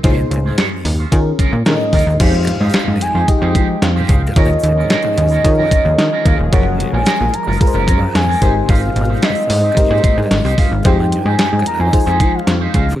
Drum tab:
CC |--------|x-------|--------|--------|
HH |xxxoxxxo|xxxxxxxx|xxxxxxxx|xxxxxxxx|
SD |--o---o-|--o---o-|--o---o-|--o---o-|
BD |o---oo-o|o---oo-o|o---oo-o|o---oo-o|

CC |--------|--------|
HH |xxxoxxxo|xxxxxxxx|
SD |--o---o-|--o---o-|
BD |o---oo-o|o---oo-o|